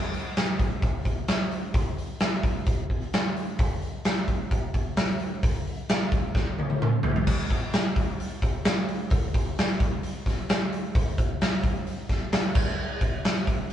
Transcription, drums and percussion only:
0.13 open hi-hat
0.36 snare, open hi-hat
0.60 kick, open hi-hat
0.82 kick, open hi-hat
1.05 kick, open hi-hat
1.28 snare, open hi-hat
1.51 open hi-hat
1.74 kick, open hi-hat
1.98 open hi-hat
2.20 snare, open hi-hat
2.43 kick, open hi-hat
2.66 kick, open hi-hat
2.90 kick, open hi-hat
3.13 snare, open hi-hat
3.36 open hi-hat
3.58 kick, open hi-hat
3.82 open hi-hat
4.04 snare, open hi-hat
4.27 kick, open hi-hat
4.51 kick, open hi-hat
4.73 kick, open hi-hat
4.96 snare, open hi-hat
5.19 open hi-hat
5.43 kick, open hi-hat
5.67 open hi-hat
5.89 snare, open hi-hat
6.12 kick, open hi-hat
6.35 kick, snare
6.59 high tom
6.70 high tom
6.82 mid tom
7.03 floor tom
7.16 floor tom
7.27 kick, crash
7.51 kick, open hi-hat
7.73 snare, open hi-hat
7.96 kick, open hi-hat
8.20 open hi-hat
8.42 kick, open hi-hat
8.65 snare, open hi-hat
8.88 open hi-hat
9.10 kick, open hi-hat
9.34 kick, open hi-hat
9.58 snare, open hi-hat
9.80 kick, open hi-hat
10.03 open hi-hat
10.26 kick, snare, open hi-hat
10.49 snare, open hi-hat
10.72 open hi-hat
10.95 kick, open hi-hat
11.18 kick, open hi-hat
11.41 snare, open hi-hat
11.63 kick, open hi-hat
11.87 open hi-hat
12.09 kick, snare, open hi-hat
12.32 snare, open hi-hat
12.55 kick, crash
13.01 kick, open hi-hat
13.24 snare, open hi-hat
13.38 snare
13.47 kick, open hi-hat

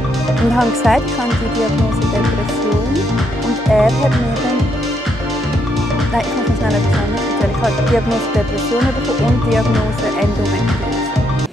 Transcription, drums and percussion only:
0.04 high woodblock
0.14 open hi-hat, ride
0.28 closed hi-hat
0.37 kick, snare, clap, closed hi-hat, ride
0.61 snare, open hi-hat, ride
0.75 closed hi-hat
0.84 kick, closed hi-hat, ride
0.98 closed hi-hat
1.07 open hi-hat, ride
1.22 closed hi-hat
1.30 kick, snare, clap, closed hi-hat, ride
1.55 open hi-hat, ride
1.69 snare, closed hi-hat
1.78 kick, closed hi-hat, ride
1.92 high woodblock
2.02 kick, open hi-hat, ride
2.15 closed hi-hat
2.25 kick, snare, clap, closed hi-hat, ride
2.49 open hi-hat, ride
2.62 snare, closed hi-hat
2.72 kick, closed hi-hat, open hi-hat
2.86 closed hi-hat
2.95 open hi-hat, ride
3.09 closed hi-hat
3.19 kick, snare, clap, closed hi-hat, ride
3.32 ride
3.42 open hi-hat, ride
3.56 closed hi-hat
3.66 kick, closed hi-hat, ride
3.79 high woodblock
3.89 open hi-hat, ride
4.03 closed hi-hat
4.12 kick, snare, clap, closed hi-hat, ride
4.35 snare, open hi-hat, ride
4.50 closed hi-hat
4.59 kick, closed hi-hat, ride
4.73 closed hi-hat
4.83 open hi-hat, ride
4.97 closed hi-hat
5.06 kick, snare, clap, closed hi-hat, ride
5.30 open hi-hat, ride
5.44 snare, closed hi-hat
5.53 kick, closed hi-hat, ride
5.67 closed hi-hat, high woodblock
5.76 kick, open hi-hat, ride
5.90 closed hi-hat
6.00 kick, snare, clap, closed hi-hat, ride
6.23 open hi-hat, ride
6.37 snare, closed hi-hat
6.47 kick, closed hi-hat, open hi-hat
6.61 closed hi-hat
6.70 open hi-hat, ride
6.84 closed hi-hat
6.94 kick, snare, clap, closed hi-hat, ride
7.08 ride
7.17 open hi-hat, ride
7.31 closed hi-hat
7.41 kick, closed hi-hat, ride
7.54 high woodblock
7.64 open hi-hat, ride
7.78 closed hi-hat
7.87 kick, snare, clap, closed hi-hat, ride
8.11 snare, open hi-hat, ride
8.25 closed hi-hat
8.34 kick, closed hi-hat, ride
8.48 closed hi-hat
8.58 open hi-hat, ride
8.71 closed hi-hat
8.81 kick, snare, clap, closed hi-hat, ride
9.05 open hi-hat, ride
9.18 snare, closed hi-hat
9.28 kick, closed hi-hat, ride
9.42 high woodblock
9.51 kick, open hi-hat, ride
9.65 closed hi-hat
9.75 kick, snare, clap, closed hi-hat, ride
9.98 open hi-hat, ride
10.12 snare, closed hi-hat
10.22 kick, closed hi-hat, open hi-hat
10.36 closed hi-hat
10.45 open hi-hat, ride
10.59 closed hi-hat
10.69 kick, snare, clap, closed hi-hat, ride
10.82 ride
10.92 open hi-hat, ride
11.06 closed hi-hat
11.16 kick, closed hi-hat, ride
11.29 high woodblock
11.39 open hi-hat, ride

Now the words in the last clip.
Und habe gesagt, ich habe die Diagnose Depression. Und er hat mir dann Nein, ich muss noch schnell etwas anderes erzählen. Ich habe die Diagnose Depression bekommen und die Diagnose Endometriose.